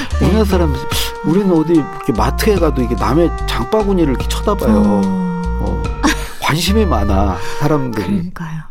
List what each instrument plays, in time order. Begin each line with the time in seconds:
0.10 sub bass D2, melodica D5, closed hi-hat, crash
0.33 closed hi-hat
0.52 sub bass D2, melodica A#4, cross-stick, closed hi-hat
0.92 kick, cross-stick, closed hi-hat
1.15 closed hi-hat
1.33 melodica A4, closed hi-hat
1.56 closed hi-hat
1.75 melodica G4, closed hi-hat
2.15 sub bass A#1, melodica F4, closed hi-hat
2.38 closed hi-hat
2.57 sub bass A1, melodica F4, kick, cross-stick, closed hi-hat
2.79 closed hi-hat
2.97 melodica G4, open hi-hat
3.38 sub bass G1, closed hi-hat
3.61 closed hi-hat
3.80 sub bass F1, melodica A4, cross-stick, closed hi-hat
4.03 sub bass G1, melodica A#4
4.20 sub bass A1, kick, cross-stick, closed hi-hat
4.43 closed hi-hat
4.62 sub bass A#1, closed hi-hat
4.84 closed hi-hat
5.03 closed hi-hat
5.44 sub bass A#1, closed hi-hat
5.67 closed hi-hat
5.84 sub bass G1, kick, cross-stick, closed hi-hat
6.07 closed hi-hat
6.25 open hi-hat
6.67 sub bass D2, melodica D5
7.08 sub bass D2, melodica A#4
7.92 melodica A4